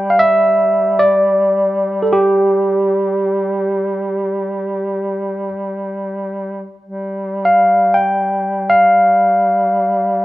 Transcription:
Already playing: G3 G5
0.10 F5
0.19 E5
0.99 D5
2.02 A4
2.13 G4
6.83 G3
7.45 F5
7.94 G5
8.70 F5

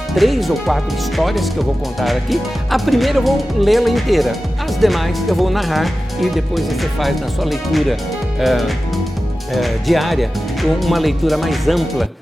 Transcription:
Already playing: D#4 C#5 F#5
0.09 D#2 D#3 F#3 A#3 C#4 F#4, closed hi-hat, tambourine
0.19 kick, clap, closed hi-hat
0.33 closed hi-hat
0.42 E3 F#3 A#3 C#4 E4 A#4, open hi-hat, tambourine, high conga
0.56 G#4, closed hi-hat, tambourine
0.66 kick, closed hi-hat, tambourine
0.80 closed hi-hat
0.90 E3 F#3 A#3 C#4 G#4, kick, open hi-hat, tambourine, low conga
1.03 closed hi-hat, tambourine, high conga
1.13 kick, clap, closed hi-hat, tambourine
1.27 E3 F#3 A#3 C#4 E4, closed hi-hat
1.37 F#2, open hi-hat, tambourine, low conga
1.50 F#1, closed hi-hat, tambourine
1.61 G#2 F#3 G#3 B3 D#4 F#4 G#4 B4 G#5, kick, closed hi-hat, tambourine
1.74 closed hi-hat, high conga
1.85 open hi-hat, tambourine
1.97 G#2 F#3 G#3 B3 D#4 G#4, closed hi-hat, tambourine
2.08 kick, clap, closed hi-hat
2.21 closed hi-hat
2.31 F#3 G#3 B3 D#4 B4, open hi-hat, tambourine, high conga
2.45 D#4, closed hi-hat, tambourine
2.55 C#2 E4 D#5 F#5, kick, closed hi-hat, tambourine
2.68 closed hi-hat
2.78 G#2 E3 B3 C#4 D#4 G#4, open hi-hat, tambourine, low conga
2.92 B1, clap, closed hi-hat, tambourine, high conga
3.02 C#4, kick, clap, closed hi-hat, tambourine
3.15 D#3 F#3 A#3 C#4 D#4, closed hi-hat
3.26 D#1 D#4 C#5, open hi-hat, tambourine, low conga
3.40 closed hi-hat, tambourine
3.49 D#2 D#3 F#3 A#3 C#4 F#4, kick, closed hi-hat, tambourine
3.63 open hi-hat, high conga
3.73 open hi-hat, tambourine
3.86 D#2 D#3 F#3 A#3 C#4 F#4, closed hi-hat, tambourine
3.97 D#4, kick, clap, closed hi-hat, tambourine
4.10 D#4, closed hi-hat
4.20 E3 F#3 A#3 C#4 E4 A#4, open hi-hat, tambourine, high conga
4.33 closed hi-hat, tambourine
4.44 kick, closed hi-hat, tambourine
4.58 clap, closed hi-hat
4.68 E3 F#3 A#3 C#4 G#4, kick, open hi-hat, tambourine, low conga
4.81 F#2, closed hi-hat, tambourine, high conga
4.91 kick, clap, closed hi-hat, tambourine
5.05 E3 F#3 A#3 C#4 E4, closed hi-hat
5.14 F#2, open hi-hat, tambourine, low conga
5.28 F#2, closed hi-hat, tambourine
5.38 G#2 F#3 G#3 B3 D#4 F#4 G#4 B4 G#5, kick, closed hi-hat
5.52 closed hi-hat, high conga
5.62 open hi-hat, tambourine
5.75 G#2 F#3 G#3 B3 D#4 G#4, closed hi-hat, tambourine
5.86 kick, clap, closed hi-hat
5.99 closed hi-hat
6.09 F#3 G#3 B3 D#4 B4, open hi-hat, tambourine, high conga
6.23 D#4, closed hi-hat, tambourine
6.33 C#2 E4 D#5 F#5, kick, closed hi-hat, tambourine
6.46 closed hi-hat
6.57 G#2 E3 B3 C#4 D#4 G#4, open hi-hat, tambourine, low conga
6.70 B1, clap, closed hi-hat, tambourine, high conga
6.80 C#4, kick, clap, closed hi-hat
6.93 D#3 F#3 A#3 C#4 D#4, closed hi-hat
7.04 D#1 D#4 C#5, open hi-hat, tambourine, low conga
7.17 closed hi-hat, tambourine
7.28 D#2 D#3 F#3 A#3 C#4 F#4, kick, closed hi-hat, tambourine
7.41 open hi-hat, high conga
7.51 D#4, open hi-hat, tambourine
7.64 D#2 D#3 F#3 A#3 C#4 F#4, closed hi-hat, tambourine
7.75 kick, clap, closed hi-hat
7.88 closed hi-hat
7.98 E3 F#3 A#3 C#4 E4 A#4, open hi-hat, tambourine, high conga
8.12 G#4, closed hi-hat, tambourine
8.22 kick, closed hi-hat, tambourine
8.36 closed hi-hat
8.46 E3 F#3 A#3 C#4 G#4, kick, open hi-hat, tambourine, low conga
8.59 closed hi-hat, tambourine, high conga
8.69 kick, clap, closed hi-hat, tambourine
8.82 E3 F#3 A#3 C#4 E4, closed hi-hat
8.92 F#2, open hi-hat, tambourine, low conga
9.06 F#1, closed hi-hat, tambourine
9.16 G#2 F#3 G#3 B3 D#4 F#4 G#4 B4 G#5, kick, closed hi-hat
9.30 closed hi-hat, high conga
9.40 open hi-hat, tambourine
9.53 G#2 F#3 G#3 B3 D#4 G#4, closed hi-hat, tambourine
9.64 kick, clap, closed hi-hat, tambourine
9.77 closed hi-hat
9.87 F#3 G#3 B3 D#4 B4, open hi-hat, tambourine, high conga
10.00 D#4, closed hi-hat, tambourine
10.11 C#2 E4 B4 D#5 F#5, kick, closed hi-hat, tambourine
10.25 closed hi-hat
10.34 G#2 E3 B3 C#4 D#4 G#4, open hi-hat, tambourine, low conga
10.48 B1, clap, closed hi-hat, tambourine, high conga
10.58 C#4, kick, clap, closed hi-hat, tambourine
10.71 D#3 F#3 A#3 C#4 D#4, closed hi-hat
10.82 D#1 D#4 C#5 F#5, open hi-hat, tambourine, low conga
10.95 closed hi-hat, tambourine
11.05 D#2 D#3 F#3 A#3 C#4 F#4, kick, closed hi-hat, tambourine
11.19 open hi-hat, high conga
11.29 open hi-hat, tambourine
11.42 D#2 D#3 F#3 A#3 C#4 F#4, closed hi-hat, tambourine
11.53 D#4, kick, clap, closed hi-hat, tambourine
11.66 D#4, closed hi-hat
11.76 E3 F#3 A#3 C#4 E4 A#4, open hi-hat, tambourine, high conga
11.90 closed hi-hat, tambourine
12.00 F#2, kick, closed hi-hat

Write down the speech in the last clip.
três ou quatro histórias que eu vou contar aqui. A primeira eu vou lê-la inteira, as demais eu vou narrar e depois você faz na sua leitura. Uh, eh, diária uma leitura mais ampla